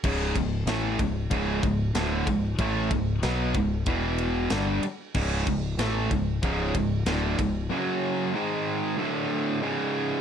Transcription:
<<
  \new Staff \with { instrumentName = "Distorted electric guitar" } { \clef bass \time 4/4 \key cis \minor \tempo 4 = 94 <cis, gis, cis>8 <cis, gis,>8 <a, e a>8 <cis, gis,>8 <cis, gis, cis>8 <cis, gis,>8 <d, a, d>8 <cis, gis,>8 | <a, e a>8 <cis, gis,>8 <b, fis b>8 <cis, gis,>8 <e, b, e>4 <g, d g>8 r8 | <cis, gis, cis>8 <cis, gis,>8 <a, e a>8 <cis, gis,>8 <cis, gis, cis>8 <cis, gis,>8 <d, a, d>8 <cis, gis,>8 | <fis, cis fis>4 <gis, dis gis>4 <d, a, d>4 <cis, gis, cis>4 | }
  \new Staff \with { instrumentName = "Distorted electric guitar" } { \clef bass \time 4/4 \key cis \minor <cis, gis, cis>8 <cis, gis,>8 <a, e a>8 <cis, gis,>8 <cis, gis, cis>8 <cis, gis,>8 <d, a, d>8 <cis, gis,>8 | <a, e a>8 <cis, gis,>8 <b, fis b>8 <cis, gis,>8 <e, b, e>4 <g, d g>8 r8 | <cis, gis, cis>8 <cis, gis,>8 <a, e a>8 <cis, gis,>8 <cis, gis, cis>8 <cis, gis,>8 <d, a, d>8 <cis, gis,>8 | <fis, cis fis>4 <gis, dis gis>4 <d, a, d>4 <cis, gis, cis>4 | }
  \new Staff \with { instrumentName = "Picked electric bass" } { \clef bass \time 4/4 \key cis \minor cis,,8 cis,,8 a,,8 cis,,8 cis,,8 cis,,8 d,,8 cis,,8 | a,,8 cis,,8 b,,8 cis,,8 e,,4 g,,8 r8 | cis,,8 cis,,8 a,,8 cis,,8 cis,,8 cis,,8 d,,8 cis,,8 | r1 | }
  \new DrumStaff \with { instrumentName = "Drums" } \drummode { \time 4/4 <cymc bd>8 <bd cymr>8 <cymr sn>8 <bd cymr>8 <bd cymr>8 <bd cymr>8 <cymr sn>8 <bd cymr>8 | <bd cymr>8 <bd cymr>8 <cymr sn>8 <bd cymr>8 <bd cymr>8 cymr8 <cymr sn>8 cymr8 | <cymc bd>8 <bd cymr>8 <cymr sn>8 <bd cymr>8 <bd cymr>8 <bd cymr>8 <cymr sn>8 <bd cymr>8 | r4 r4 r4 r4 | }
>>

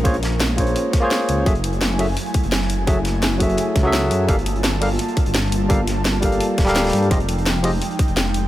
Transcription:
<<
  \new Staff \with { instrumentName = "Tine electric piano" } { \time 4/4 \key g \phrygian \tempo 4 = 170 <bes f' aes' c'' des''>16 r4 r16 <bes f' aes' c'' des''>4~ <bes f' aes' c'' des''>16 <bes f' aes' c'' des''>4~ <bes f' aes' c'' des''>16 | <ges ges' aes' a' fes''>16 r4 r16 <ges ges' aes' a' fes''>16 r2 r16 | <ges ges' aes' a' fes''>16 r4 r16 <ges ges' aes' a' fes''>4~ <ges ges' aes' a' fes''>16 <ges ges' aes' a' fes''>4~ <ges ges' aes' a' fes''>16 | <g g' a' bes' f''>16 r4 r16 <g g' a' bes' f''>16 r2 r16 |
<g g' a' bes' f''>16 r4 r16 <g g' a' bes' f''>4~ <g g' a' bes' f''>16 <g g' a' bes' f''>4~ <g g' a' bes' f''>16 | <f f' g' aes' ees''>16 r4 r16 <f f' g' aes' ees''>16 r2 r16 | }
  \new Staff \with { instrumentName = "Analog synth pad" } { \time 4/4 \key g \phrygian <aes des' bes'>1 | <ges a fes' aes''>1~ | <ges a fes' aes''>1 | <g bes f' a''>1~ |
<g bes f' a''>1 | <f aes ees' g''>1 | }
  \new Staff \with { instrumentName = "Detuned saw bass" } { \clef bass \time 4/4 \key g \phrygian bes,,4.~ bes,,16 bes,,16 r4. des,8 | ges,,4.~ ges,,16 ges,,16 r8. ges,,4~ ges,,16 | ges,,4.~ ges,,16 ges,,16 r8 des,4 ges,8 | g,,4.~ g,,16 g,,16 r8. g,,4~ g,,16 |
g,,4.~ g,,16 g,,16 r8 d,,4 g,8 | f,,4.~ f,,16 f,,16 r8. f,,4~ f,,16 | }
  \new DrumStaff \with { instrumentName = "Drums" } \drummode { \time 4/4 <hh bd>16 hh16 <hh sn>8 <hh sn>8 <hh bd>16 hh16 hh8 <hh bd sn>8 <hh sn>8 hh8 | <hh bd>16 hh16 hh16 hh16 <hh sn>8 <hh hho>8 hh16 hh16 <hh bd>16 hh16 <hh sn>16 sn16 hh8 | <hh bd>8 <hh sn>8 <hh sn>8 <hh bd>16 hh16 hh8 <hh bd sn>8 <hh sn>8 hh8 | <hh bd>16 hh16 hh16 hh16 <hh sn>8 <hh hho>8 hh16 hh16 <hh bd>16 hh16 <hh sn>16 sn16 hh8 |
<hh bd>8 <hh sn>8 <hh sn>8 <hh bd>16 hh16 hh8 <hh bd sn>16 <hh sn>16 <hh sn>16 <hh sn>32 <hh sn>32 hh16 hh16 | <hh bd>16 hh16 hh16 hh16 <hh sn>8 <hh hho>8 hh16 hh16 <hh bd>16 hh16 <hh sn>16 sn16 hh8 | }
>>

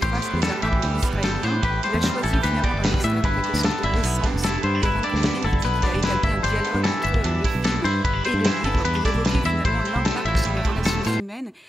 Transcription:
<<
  \new Staff \with { instrumentName = "Clean electric guitar" } { \time 4/4 \key a \minor \tempo 4 = 150 c''4 a'8 e''4 r8 a'8 c''8 | b'8 c''4 a'8 b'8 d''8 b'8 e''8 | b'4 a'8 e''4 r8 a'8 c''8 | b'8 d''4 a'8 b'8 d''8 b'8 e''8 |
c''4 a'8 e''4 r8 a'8 c''8 | b'8 c''4 a'8 b'8 d''8 b'8 e''8 | c''4 a'8 e''4 r8 a'8 c''8 | }
  \new Staff \with { instrumentName = "Clean electric guitar" } { \time 4/4 \key a \minor << { g'8 b8 g8 g'8 g8 b8 g'8 b8 | g'4 g8 e'16 g'16 g8 b4. | e'8 d'8 b8 e'8 b8 d'8 e'8 b16 d'16 | e'8 d'8 b8 e'8 b8 b16 d'16 e'8 e'8 |
d'8 b8 e'8 b8 d'8 e'8 d'8 e'8 | b16 d'8. e'8 b8 b16 d'16 e'8 d'8 e'8 | e'8 c'8 g16 a16 e'8 g16 a16 c'4. | } \\ { a,4. e4 e,4. | a,4. e4 e,8 b,8 a,8 | g,4. d4 g,4. | g,4. d4 g,4 g,8~ |
g,4 e4 g,4. g,8~ | g,4 e4 g,4. g,8 | a,4. f4 a,8 a,8 b,8 | } >> }
  \new Staff \with { instrumentName = "Fingered electric bass" } { \clef bass \time 4/4 \key a \minor a,,8 r16 e,8 r16 a,,8 d,8 r16 g,,8. a,8 | a,,8 r16 e,8 r16 a,,8 d,8 r16 g,,8. a,8 | g,,8 r16 d,8 r16 g,,8 b,,8 r16 f,,8. g,8 | g,,8 r16 d,8 r16 g,,8 b,,8 r16 f,,8. g,,8 |
g,,8 r16 g,8 r16 g,,8 e,8 r16 b,,8. g,8 | g,,8 r16 g,8 r16 g,,8 e,8 r16 b,,8. e,8 | a,,8 r16 c,8 r16 a,,8 a,,8 r16 e,,8. a,8 | }
  \new DrumStaff \with { instrumentName = "Drums" } \drummode { \time 4/4 <bd cymr>16 sn16 cymr8 <cymr sn>8 cymr16 bd16 cymr8 <bd cymr>8 <cymr sn>8 <cymr sn>8 | <bd cymr>8 cymr8 <cymr sn>8 cymr16 bd16 cymr8 <bd cymr>8 <cymr sn>16 <bd sn>16 cymr8 | <bd cymr>8 cymr16 sn16 <cymr sn>8 cymr16 <bd sn>16 cymr8 <bd cymr sn>8 <cymr sn>8 cymr8 | <bd cymr>8 cymr16 sn16 <cymr sn>16 sn16 cymr16 bd16 cymr8 <bd cymr sn>8 <cymr sn>8 <bd cymr>8 |
cymr8 cymr8 <cymr sn>8 cymr16 bd16 cymr8 <bd cymr>8 <cymr sn>8 <cymr sn>8 | <bd cymr>8 cymr8 <cymr sn>16 sn16 cymr16 <bd sn>16 cymr8 <bd cymr sn>8 <cymr sn>16 bd16 cymr8 | <bd cymr>8 cymr8 <cymr sn>8 cymr16 <bd sn>16 cymr8 <bd cymr>8 <cymr sn>16 sn16 cymr8 | }
>>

